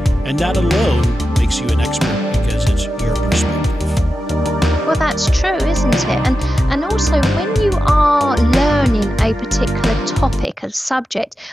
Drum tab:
HH |x-xxx-xxx-xxx-xx|x-xxx-xxx-xxx-xx|x-xxx-xxx-xxx-xx|x-xxx-xxx-xxx-xx|
SD |----o-------o---|----o-------o---|----o-------o---|----o-------o---|
BD |o-----o-o-----o-|o-----o-o-----o-|o-----o-o-----o-|o-----o-o-----o-|